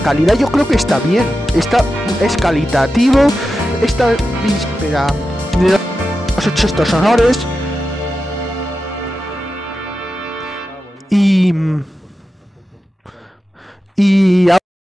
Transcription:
Already playing: F3 A3 C4 D4 A4 C5 F5 A5 D6
0.00 G#1
0.28 G1 G3 A#3 D4 F4 A#4 G5, kick, closed hi-hat
0.59 closed hi-hat
0.73 G1 G3 A#3 D4 F4 A#4, kick
0.88 G3 A#3 F4 A#4, snare, closed hi-hat, tambourine
1.18 A1 G3 A#3 D4 F4 A#4, closed hi-hat
1.49 G1, kick, closed hi-hat
1.64 G3 A#3 F4 A#4
1.78 G1 G3 A#3 D4 F4 A#4, kick, closed hi-hat
1.94 G3 A#3 F4 A#4
2.08 F1, snare, closed hi-hat, tambourine
2.23 G3 A#3 D4 F4 A#4
2.38 C2 G3 A#3 C4 E4 A#4 E5 G5 C6, kick, closed hi-hat
2.69 closed hi-hat
2.99 closed hi-hat
3.13 C2 G3 A#3 C4 E4 A#4, kick
3.28 G3 A#3 E4 A#4, snare, closed hi-hat, tambourine
3.58 E2 G3 A#3 C4 E4 A#4, closed hi-hat
3.89 C2, kick, closed hi-hat
4.03 G3 A#3 E4 A#4
4.18 C2 G3 A#3 C4 E4 A#4, kick, closed hi-hat
4.34 G3 A#3 E4 A#4
4.48 D2 A#4 E5, snare, closed hi-hat, tambourine
4.63 G4 C5
4.79 D#2, closed hi-hat
4.94 E4 A#4
5.08 D2 F3 A3 C4 D4 A4 D5 F5, kick, closed hi-hat
5.39 closed hi-hat
5.53 F2 F3 A3 C4 D4 A4, kick
5.68 F3 A3 D4 A4, snare, closed hi-hat, tambourine
5.98 F2 F3 A3 C4 D4 A4, closed hi-hat
6.28 kick, closed hi-hat
6.43 D3 F3 A3 D4 A4
6.58 D2 F3 A3 C4 D4 A4, kick, closed hi-hat
6.73 D2 F3 A3 D4 A4
6.88 C2, snare, closed hi-hat, tambourine
7.03 F3 A3 C4 D4 F4
7.16 D2 F3 A3 C4 D4 A4 D5 F5, kick, crash
7.21 A4

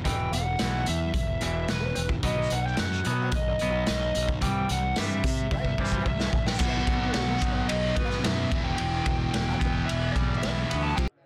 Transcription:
0.04 E1 E2 B2 E3 G5, kick, closed hi-hat
0.32 E1 E2 B2 F#5, closed hi-hat
0.59 B1 E2 B2 E3, snare, closed hi-hat
0.86 E2 B2 E5, closed hi-hat
1.13 E1 E2 B2, kick, closed hi-hat
1.41 E1 E2 B2 E3 E5, closed hi-hat
1.68 E1 E2 B2 B4, snare, closed hi-hat
1.95 E1 E2 B2, closed hi-hat
2.09 kick
2.23 B1 B2 F#3 B3 D#5, kick, closed hi-hat
2.50 B1 B2 F#5, closed hi-hat
2.66 G5
2.77 F#2 B2 F#3 F#5, snare, closed hi-hat
3.05 B2 F#3 B3, closed hi-hat
3.32 B1 D#5, kick, closed hi-hat
3.59 B1 B2 F#3 B3, closed hi-hat
3.87 B1 B2 F#3 D#5, snare, closed hi-hat
4.14 B1 B2 F#3, closed hi-hat
4.29 kick
4.41 C2 C3 E3 G3 G5, kick, closed hi-hat
4.68 C2 C3 E3 F#5, closed hi-hat
4.96 G2 C3 E3 G3 E5, snare, closed hi-hat
5.24 C3 E3, kick, closed hi-hat
5.51 C2 C3 E3 E5, kick
5.65 kick
5.78 C2 C3 E3 G3 C5, kick
5.92 kick
6.06 C2 C3 E3 E5, kick
6.20 snare
6.33 A#1 C3 E3, kick
6.47 G5, snare
6.58 B1 B2 F#3 F#5, kick, crash
6.62 B3
6.87 B1 F#3, kick, ride
7.13 B1 F#3 F#5, snare, ride
7.41 B1 D#4, kick, ride
7.68 B1 F#3 D#5, ride
7.95 B2 B3 B4, kick, ride
8.10 snare
8.23 F#2 F#3 E5, snare, ride
8.51 E1 E2 B2 E3, kick, ride
8.64 G5
8.76 E2 G5, ride
8.82 E1
9.05 E1 B2, kick, ride
9.31 E1 E3 G5, snare, ride
9.59 E1 B3, kick, ride
9.86 E3 E5, ride
9.91 E1
10.12 B1 G3 D5, kick, ride
10.38 E5
10.42 B1 E3, snare, ride
10.70 D2 B3, ride
10.83 A5
10.96 C2 C3 G3 C4 G5, kick, ride

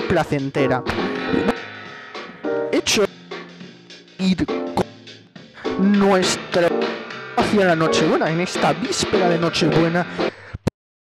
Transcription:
Already playing: G#4 A#4
0.09 A1, kick, open hi-hat
0.38 closed hi-hat
0.56 C4 D#4 F#4 A#4, open hi-hat
0.68 G#1
0.86 snare
0.97 F#1 C4 D#4 F#4 G#4, snare
1.15 kick, crash
1.26 G1 C4 F4 A4 A#4, kick
1.56 G#1, closed hi-hat
1.74 open hi-hat
1.85 D2, kick, open hi-hat
2.14 cross-stick, closed hi-hat
2.25 F2
2.34 D2
2.43 C2 D4 D#4 G4 A#4, kick, open hi-hat
2.73 closed hi-hat
2.91 open hi-hat
3.02 F2, kick, open hi-hat
3.31 cross-stick, closed hi-hat
3.49 open hi-hat
3.60 A#1, kick, open hi-hat
3.90 closed hi-hat
4.07 open hi-hat
4.19 F1, kick, open hi-hat
4.48 C4 D4 F4 A4, cross-stick, closed hi-hat
4.66 G#1, open hi-hat
4.77 A1, kick, open hi-hat
5.07 closed hi-hat
5.24 muted upright bass stroke
5.36 D2, kick, open hi-hat
5.64 A1 C4 D#4 F#4 A4, cross-stick, closed hi-hat
5.83 open hi-hat
5.94 G2, kick, ride
6.12 muted upright bass stroke
6.22 D#2, kick, snare, hi-hat pedal, ride
6.52 F2, kick, ride
6.70 A#3 D4 F4 G4 A4
6.81 D2, kick, snare, hi-hat pedal, ride
7.10 C2, kick, ride
7.39 G#1, kick, snare, hi-hat pedal, ride
7.68 A#1, kick, ride
7.86 A#3 D4 F#4 G#4 C#5
7.97 D2, kick, snare, hi-hat pedal, ride
8.26 D#2, kick, ride
8.55 A#1, kick, snare, hi-hat pedal, ride
8.84 D#2, kick, ride
9.02 muted upright bass stroke, snare
9.13 D2 A#3 D#4 F4 G4 D5, kick, snare, hi-hat pedal, ride
9.31 ride
9.42 C2, kick, ride
9.60 A#3 D4 D#4 G4 C5
9.72 D#2, kick, snare, hi-hat pedal, ride
10.01 F2
10.18 A3 D#4 F4 G4 C5, snare

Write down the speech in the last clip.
placentera. Hecho ir con nuestra hacia la Nochebuena, en esta víspera de Nochebuena.